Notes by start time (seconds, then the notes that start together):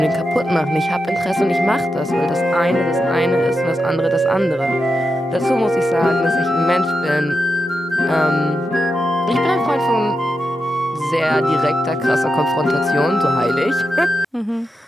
Already playing: F3 C4 G4 G#4 E5
0.25 F5
0.45 G5
0.66 G5
1.07 F5
1.28 G5
1.36 F3 C4 G4
1.41 G#4
1.49 F5
2.08 F3 C4 G4 G#5
2.13 A#4
2.32 C5
2.70 C3 C4 F4 C5
2.75 A#4
2.94 C#5
3.01 C3 C4 F4
3.06 A#4
3.14 A#4
3.55 C5
3.77 C#5
3.97 C#5
4.38 C5
4.59 F5
4.67 C3 C4 F4
4.72 G4
4.80 E5
5.39 C3 C4 F4 G5
5.44 G4
5.63 A#4
6.01 F3 C4 G4 F6
6.06 G#4
6.25 G6
6.33 F3 C4 G4
6.37 G#4
6.46 E6
6.87 F6
7.08 G6
7.28 G6
7.69 F6
7.90 G6
7.98 F3 C4 G4
8.03 G#4
8.11 F6
8.70 F3 C4 G4 G#6
8.75 A#4
8.94 C6
9.32 C3 C4 F4 C6
9.37 A#4
9.56 C#6
9.64 C3 C4 F4
9.69 A#4
9.77 A#5
10.18 C6
10.39 C#6
10.59 C#6
11.00 C6
11.22 F6
11.29 C3 C4 F4
11.34 G4
11.42 E6
12.02 C3 C4 F4 G6
12.06 G4
12.25 A#5
12.63 F3 C4 G4 F6
12.68 G#4
12.87 G6
12.95 F3 C4 G4
13.00 G#4
13.08 E6
13.49 F6
13.70 G6
13.90 G6